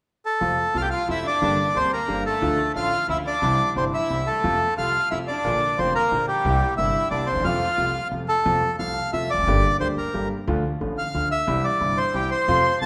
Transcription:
0.26 bandoneon A4
0.41 grand piano F2 C3 F3 A3 F4, upright bass F2
0.74 grand piano C2 C3 F3 A3 F4, upright bass C2, violin section F4, bandoneon F5
0.82 violin section G4, bandoneon G5
0.91 violin section F4, bandoneon F5
1.08 grand piano F2 C3 F3 A3 F4, upright bass F2, violin section E4, bandoneon E5
1.26 violin section D4, bandoneon D5
1.42 upright bass G1, grand piano G1 G2 D3 G3 A#3 G4
1.75 grand piano D2 D3 G3 A#3 G4, upright bass D2, violin section C4, bandoneon C5
1.93 violin section A#3, bandoneon A#4
2.08 grand piano G1 G2 D3 G3 A#3 G4, upright bass G1
2.26 violin section A3, bandoneon A4
2.42 upright bass D2, grand piano D2 D3 F3 A3 F4
2.75 grand piano A1 A2 D3 F3 A3 F4, upright bass A1, violin section F4, bandoneon F5
3.08 upright bass D2, grand piano D2 D3 F3 A3 F4, violin section E4, bandoneon E5
3.27 violin section D4, bandoneon D5
3.42 upright bass C2, grand piano C2 C3 E3 G3 E4
3.76 upright bass G1, grand piano G1 G2 C3 E3 G3 E4, violin section C4, bandoneon C5
3.94 violin section E4, bandoneon E5
4.10 upright bass C2, grand piano C2 C3 E3 G3 E4
4.27 violin section A3, bandoneon A4
4.44 upright bass F2, grand piano F2 C3 F3 A3 F4
4.78 grand piano C2 C3 F3 A3 F4, upright bass C2, violin section F4, bandoneon F5
5.11 grand piano F2 C3 F3 A3 F4, upright bass F2, violin section E4, bandoneon E5
5.28 violin section D4, bandoneon D5
5.44 grand piano A#1 A#2 D3 F3 A#3 F4, upright bass A#1
5.78 upright bass F1, grand piano F1 F2 D3 F3 A#3 F4, violin section C4, bandoneon C5
5.95 violin section A#3, bandoneon A#4
6.11 upright bass A#1, grand piano A#1 A#2 D3 F3 A#3 F4
6.28 violin section G3, bandoneon G4
6.45 upright bass C2, grand piano C2 C3 G3 A#3 E4
6.77 upright bass G1, grand piano G1 G2 C3 G3 A#3 E4, violin section E4, bandoneon E5
7.11 upright bass C2, grand piano C2 C3 G3 A#3 E4, violin section D4, bandoneon D5
7.27 violin section C4, bandoneon C5
7.32 upright bass D2, grand piano D2
7.36 upright bass D#2, grand piano D#2
7.40 upright bass E2 F2, grand piano E2 C3, bandoneon F5
7.45 grand piano F2 F3 A3 F4, violin section F4
7.78 grand piano C2 C3 F3 A3 F4, upright bass C2
8.11 grand piano F2 C3 F3 A3 F4, upright bass F2
8.28 bandoneon A4
8.45 upright bass F2, grand piano F2 C3 F3 A3 F4
8.79 upright bass C2, grand piano C2 C3 F3 A3 F4, bandoneon F5
9.13 upright bass F2, grand piano F2 C3 F3 A3 F4, bandoneon E5
9.30 upright bass E1, bandoneon D5
9.35 upright bass F1, grand piano E2
9.40 upright bass F#1, grand piano F2 F#2
9.47 upright bass G1, grand piano G1 G2 D3 G3 A#3 G4
9.80 upright bass D2, grand piano D2 D3 G3 A#3 G4, bandoneon C5
9.98 bandoneon A#4
10.14 upright bass G1, grand piano G1 G2 D3 G3 A#3 G4
10.47 upright bass D2, grand piano D2 D3 F3 A3 F4
10.81 upright bass A1, grand piano A1 A2 D3 F3 A3 F4
10.98 bandoneon F5
11.14 upright bass D2, grand piano D2 D3 F3 A3 F4
11.31 bandoneon E5
11.47 grand piano C2 C3 E3 G3 E4, upright bass C2
11.64 bandoneon D5
11.81 upright bass G1, grand piano G1 G2 C3 E3 G3 E4
11.97 bandoneon C5, violin section C6
12.14 grand piano C2 C3 E3 G3 E4, upright bass C2, bandoneon G4, violin section G5
12.31 bandoneon C5, violin section C6
12.48 upright bass F2, grand piano F2 C3 F3 A3 F4
12.81 upright bass C2, grand piano C2 C3 F3 A3 F4, bandoneon A5, violin section A6

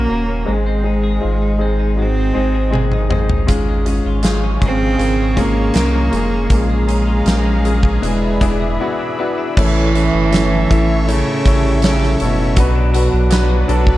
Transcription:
Already playing: clean electric guitar F#2 F#3 C#4 F#4, grand piano C#3 A#3 C#4 F#4 G#4 A#4, cello A#3
0.08 sub bass D#1, grand piano A#3 C#4 F#4 A#4, clean electric guitar A#3
0.28 clean electric guitar C#4
0.45 sub bass G#1, grand piano G#2 D#3 G#3 C4 D#4 G#4, clean electric guitar G#2, cello G#3
0.66 clean electric guitar C4
0.83 grand piano G#3 C4 D#4 G#4, clean electric guitar D#4
1.04 clean electric guitar G#4
1.20 grand piano G#3 C4 D#4 F4, clean electric guitar G#3
1.24 sub bass G#1
1.42 clean electric guitar D#4
1.58 grand piano G#3 C4 D#4 G#4, clean electric guitar C4
1.79 clean electric guitar D#4
1.96 clean electric guitar G#2, grand piano G#3 C4 D#4 F#4
2.02 cello C4
2.17 clean electric guitar C4
2.34 sub bass G#1, grand piano G#3 C4 D#4 G#4, clean electric guitar D#4
2.55 clean electric guitar G#4
2.71 grand piano G#3 C4 D#4 G#4, clean electric guitar G#3, high tom
2.92 clean electric guitar D#4, mid tom
3.09 grand piano G#3 C4 D#4 G#4, clean electric guitar C4, mid tom
3.29 clean electric guitar D#4, floor tom
3.47 sub bass G#1, grand piano G#2 G#3 C#4 F4 G#4, clean electric guitar G#2, analog synth pad G#4 F5 C#6, kick, closed hi-hat
3.68 clean electric guitar G#3
3.85 grand piano G#3 C#4 F4 G#4, clean electric guitar C#4, closed hi-hat
4.06 sub bass G#1, clean electric guitar F4
4.22 clean electric guitar F3, grand piano G#3 C#4 F4 G#4, snare, closed hi-hat
4.44 clean electric guitar C#4
4.60 sub bass G#1, grand piano C#3 G#3 F4 G#4, clean electric guitar G#3, kick, closed hi-hat
4.66 cello C4
4.98 sub bass G#1, clean electric guitar G#2, grand piano C#3 G#3 F4 A#4, closed hi-hat
5.20 clean electric guitar G#3
5.36 grand piano G#3 C#4 F4 G#4, cello A#3, clean electric guitar C#4, kick, closed hi-hat
5.57 clean electric guitar F4
5.74 sub bass C2, clean electric guitar F3, grand piano G#3 C#4 F4 A#4, snare, closed hi-hat
5.94 clean electric guitar C#4
6.11 sub bass F1, grand piano G#3 C#4 F4 G#4, clean electric guitar G#3, closed hi-hat
6.31 clean electric guitar C#4
6.49 sub bass A#1, clean electric guitar A#2, grand piano A#2 F3 A#3 C#4 F4 G#4, analog synth pad G#4 F5 A#5, kick, closed hi-hat
6.53 cello G#3
6.69 clean electric guitar G#3
6.86 grand piano A#3 C#4 F4 G#4, clean electric guitar C#4, closed hi-hat
7.08 clean electric guitar F4
7.25 sub bass A#1, clean electric guitar F3, grand piano A#3 C#4 F4 A#4, snare, closed hi-hat
7.46 clean electric guitar C#4
7.64 clean electric guitar G#3, grand piano A#3 C#4 F4 G#4, closed hi-hat
7.83 clean electric guitar C#4, kick
8.02 sub bass E1, grand piano B2 B3 D4 E4 G#4, clean electric guitar E3, cello G#3, analog synth pad D5 E5 B5, closed hi-hat
8.22 clean electric guitar B3
8.41 sub bass E1, grand piano B3 D4 E4 G#4, clean electric guitar D4, kick, closed hi-hat
8.60 clean electric guitar G#4
8.80 grand piano B3 D4 E4 F#4, clean electric guitar B3
8.99 clean electric guitar D4
9.19 grand piano B3 D4 E4 F#4, clean electric guitar B3
9.38 clean electric guitar D4
9.56 sub bass A1, clean electric guitar A2, grand piano A2 E3 A3 C#4 E4 A4 C#5, french horn section E3 E4, cello E3, analog synth pad A4 C#5 E5 C#6, kick, crash
9.76 clean electric guitar E4
9.94 grand piano A3 C#4 E4 A4 E5, clean electric guitar A4, closed hi-hat
10.14 sub bass G1, clean electric guitar E4
10.31 grand piano A3 C#4 E4 A4 C#5, clean electric guitar C#4, snare, closed hi-hat
10.52 clean electric guitar A4
10.70 sub bass A1, grand piano A3 C#4 E4 A4 E5, clean electric guitar E4, kick, closed hi-hat
10.89 clean electric guitar C#4
11.07 clean electric guitar A2, cello C#3, grand piano A3 C#4 E4 A4 C#5, closed hi-hat
11.27 clean electric guitar E4
11.45 sub bass A1, french horn section G3 G4, grand piano A3 C#4 E4 A4 C#5, clean electric guitar A4, kick, closed hi-hat
11.64 clean electric guitar E4
11.82 cello C#3, grand piano A3 C#4 E4 A4 C#5, clean electric guitar C#4, snare, closed hi-hat
12.00 clean electric guitar A4, snare
12.20 sub bass F#1, cello B2, grand piano A3 C#4 E4 A4 C#5, clean electric guitar E4, closed hi-hat
12.39 clean electric guitar C#4
12.56 sub bass B1, clean electric guitar B2, grand piano B2 F#3 B3 D4 F#4 B4, french horn section F#3 F#4, analog synth pad D4 B4 F#5, kick, closed hi-hat
12.75 clean electric guitar D4
12.94 grand piano F#3 B3 D4 F#4 A4, clean electric guitar F#4, closed hi-hat
13.12 sub bass B1, clean electric guitar D4
13.30 grand piano F#3 B3 D4 F#4 B4, clean electric guitar B3, snare, closed hi-hat
13.49 clean electric guitar F#4
13.68 sub bass B1, grand piano F#3 B3 D4 F#4 A4, clean electric guitar D4, closed hi-hat
13.87 clean electric guitar B3, kick

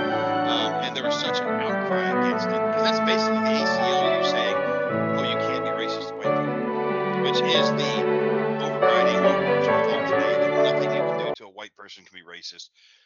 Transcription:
Already playing: double bass section A1, timpani A2, cello section A2, bassoon F#3, clarinet D4, viola section D4 F#4, oboe A4, flute section G5, violin section G5 G6
0.11 bassoon F#3, viola section D4 F#4, clarinet E4, oboe A4, violin section F#5 F#6, flute section F#5
0.36 clarinet D4
0.58 double bass section A1, cello section A2, bassoon E3, french horn section A3 C#4, viola section C#4 E4, clarinet C#4, oboe A4
0.81 clarinet B3
1.02 double bass section D2, oboe D4, bassoon D4, viola section D4, cello section D4, violin section D4 D5, clarinet D4, french horn section D4, flute section D5
1.24 double bass section B1, oboe B3, bassoon B3, clarinet B3, violin section B3 B4, viola section B3, cello section B3, french horn section B3, flute section B4
1.46 double bass section A1, bassoon A3, violin section A3 A4, cello section A3, viola section A3, clarinet A3, french horn section A3, oboe A4, flute section A4
1.68 double bass section G1, viola section G3, violin section G3 G4, clarinet G3, cello section G3, bassoon G3, french horn section G3, oboe G4
1.89 double bass section F#1, french horn section F#3, bassoon F#3, viola section F#3, clarinet F#3, cello section F#3, violin section F#4, flute section F#4, oboe F#4
2.11 double bass section B1, viola section B3, bassoon B3, clarinet B3, cello section B3, french horn section B3, violin section B3 B4, oboe B3, flute section B4
2.32 double bass section A1, bassoon A3, french horn section A3, viola section A3, cello section A3, violin section A3 A4, clarinet A3, flute section A4, oboe A4
3.59 double bass section F#1, bassoon F#3, french horn section F#4 D5, clarinet F#4, cello section A4, oboe D5, flute section A5, violin section A5
3.80 cello section F#4, flute section F#5, violin section F#5
4.01 cello section E4, viola section F#4 D5, flute section E5, violin section E5 A5
4.23 cello section D4, flute section D5, violin section D5
4.44 double bass section G1, bassoon G3, cello section C#4, french horn section G4, clarinet B4, viola section B4 D5, flute section C#5, violin section C#5 G5
4.67 cello section B3, flute section B4, violin section B4
4.88 double bass section A1, timpani A2, bassoon E3, cello section C#4, french horn section E4 A4, clarinet A4, flute section C#5, violin section C#5, oboe E5
5.34 viola section A4, violin section E5
5.79 viola section A4, violin section E5
6.24 double bass section D2, timpani D3, bassoon F#3, cello section D4, french horn section F#4, clarinet A4, viola section A4, violin section D5 F#5, oboe D5, flute section D5
6.46 cello section B3, violin section B4, flute section B4
6.68 cello section A3, flute section A4, violin section A4 F#5, viola section B4 D5
6.89 cello section G3, flute section G4, violin section G4
7.11 cello section F#3, flute section F#4, violin section F#4
7.32 cello section B3, flute section B4, violin section B4
7.54 timpani D3, bassoon G3, cello section A3, french horn section G4 C#5, flute section A4, violin section A4 F#5, viola section A4 C#5, clarinet A4, oboe C#5
7.76 viola section G4
7.98 viola section F#4 B4
8.20 viola section G4
8.40 viola section A4, violin section E5
8.81 double bass section F#1, bassoon F#3, french horn section F#4 D5, cello section F#4, clarinet A4, viola section A4 D5, oboe D5, violin section F#5, flute section F#5
9.03 cello section D4, flute section D5, violin section D5 E5
9.24 double bass section G1, bassoon G3, cello section C#4, french horn section G4 D5, clarinet G4, viola section G4 D5, violin section C#5 D5, flute section C#5, oboe D5
9.46 cello section B3, flute section B4, violin section B4
9.66 double bass section A1, bassoon G3, cello section A3, viola section G4 A4, french horn section G4 C#5, violin section A4 C#5, clarinet A4, flute section A4, oboe C#5
9.89 cello section C#4, violin section C#5, flute section C#5
10.12 double bass section D2, bassoon F#3, cello section D4, french horn section F#4 D5, viola section F#4 A4, clarinet A4, violin section D5, oboe D5, flute section D5
10.57 bassoon A3
10.79 bassoon F#3
11.01 bassoon E3
11.24 bassoon D3

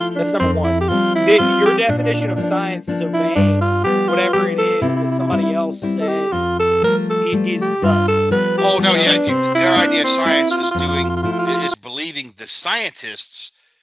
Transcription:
Already playing: nylon-string guitar F3 A3 E4
0.00 tenor saxophone F4
0.16 tenor saxophone D4
0.40 nylon-string guitar F2, tenor saxophone C4
0.64 tenor saxophone E4
0.81 tenor saxophone G4
0.89 nylon-string guitar F3 G3 C4, tenor saxophone F4
1.15 tenor saxophone E4
1.38 nylon-string guitar F3 G3 C4, tenor saxophone F4
1.66 tenor saxophone G4
1.88 nylon-string guitar A#2, tenor saxophone D4
1.98 tenor saxophone D4
2.03 tenor saxophone D4
2.14 tenor saxophone D4
2.21 tenor saxophone D4
2.27 tenor saxophone D4
2.36 nylon-string guitar F3 A#3 D4, tenor saxophone D4
2.43 tenor saxophone D4
2.51 tenor saxophone D4
2.87 nylon-string guitar F3 A#3 D4
3.14 tenor saxophone E4
3.35 nylon-string guitar G2, tenor saxophone D4
3.61 tenor saxophone F4
3.84 nylon-string guitar F3 G3 B3, tenor saxophone G4
4.08 tenor saxophone F4
4.33 nylon-string guitar F3 G3 B3, tenor saxophone G4
4.58 tenor saxophone A4
4.81 nylon-string guitar C3, tenor saxophone E4
4.89 tenor saxophone E4
4.96 tenor saxophone E4
5.04 tenor saxophone E4
5.11 tenor saxophone E4
5.19 tenor saxophone E4
5.27 tenor saxophone E4
5.31 nylon-string guitar G3 C4 E4, tenor saxophone E4
5.42 tenor saxophone E4
5.82 nylon-string guitar G3 C4 E4
6.01 tenor saxophone A4
6.08 tenor saxophone G4
6.32 nylon-string guitar F2, tenor saxophone F4
6.59 tenor saxophone A4
6.82 nylon-string guitar F3 G3 A3, tenor saxophone A#4
7.10 tenor saxophone A4
7.32 nylon-string guitar F3 G3 A3
7.62 tenor saxophone G4
7.82 nylon-string guitar G2, tenor saxophone F4
8.08 tenor saxophone A4
8.31 nylon-string guitar F3 G3 B3, tenor saxophone B4
8.58 tenor saxophone G4
8.78 nylon-string guitar F3 G3 B3
9.07 tenor saxophone D4
9.27 nylon-string guitar C3, tenor saxophone C4
9.55 tenor saxophone E4
9.76 nylon-string guitar A#3 C4 E4, tenor saxophone D4
10.04 tenor saxophone C4
10.25 nylon-string guitar A#3 C4 E4, tenor saxophone E4
10.51 tenor saxophone F4
10.57 tenor saxophone F4
10.63 tenor saxophone F4
10.71 nylon-string guitar F2, tenor saxophone F4
10.80 tenor saxophone F4
10.88 tenor saxophone F4
10.96 tenor saxophone F4
11.04 tenor saxophone F4
11.10 tenor saxophone F4
11.16 tenor saxophone F4
11.23 nylon-string guitar F3 A3 E4, tenor saxophone F4
11.32 tenor saxophone F4
11.39 tenor saxophone F4
11.47 tenor saxophone F4
11.54 tenor saxophone F4
11.63 tenor saxophone F4

